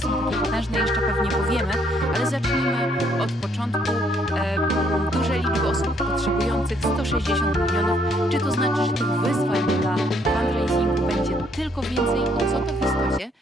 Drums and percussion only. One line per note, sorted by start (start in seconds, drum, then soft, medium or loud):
0.02 ride medium
0.31 snare medium
0.44 hi-hat pedal soft
0.44 ride medium
0.74 ride soft
0.88 ride medium
1.30 hi-hat pedal medium
1.30 ride medium
1.59 ride soft
1.72 ride medium
2.15 hi-hat pedal medium
2.15 ride medium
2.44 kick medium
2.44 crash medium
3.00 hi-hat pedal medium
3.00 ride medium
3.29 ride medium
3.43 ride medium
3.85 hi-hat pedal medium
3.85 ride medium
4.14 ride soft
4.28 ride medium
4.70 hi-hat pedal medium
4.70 ride medium
5.13 ride medium
5.55 hi-hat pedal medium
5.55 ride medium
5.84 ride soft
5.98 ride medium
6.40 hi-hat pedal medium
6.40 ride medium
6.69 ride soft
6.82 ride medium
7.12 kick medium
7.25 hi-hat pedal medium
7.25 ride medium
7.54 kick medium
7.54 ride soft
7.68 ride medium
8.11 hi-hat pedal medium
8.11 ride medium
8.39 ride soft
8.53 ride medium
8.96 hi-hat pedal medium
8.96 ride medium
9.25 ride soft
9.54 snare medium
9.68 snare medium
9.81 hi-hat pedal soft
9.81 high tom medium
9.96 snare medium
10.11 snare medium
10.25 kick medium
10.25 crash medium
10.68 hi-hat pedal medium
10.68 ride medium
10.97 ride soft
11.11 snare soft
11.11 ride medium
11.40 kick medium
11.53 hi-hat pedal medium
11.53 ride medium
11.82 snare medium
11.82 ride soft
11.96 ride medium
12.26 ride soft
12.39 hi-hat pedal medium
12.39 ride medium
12.68 ride soft
12.82 ride medium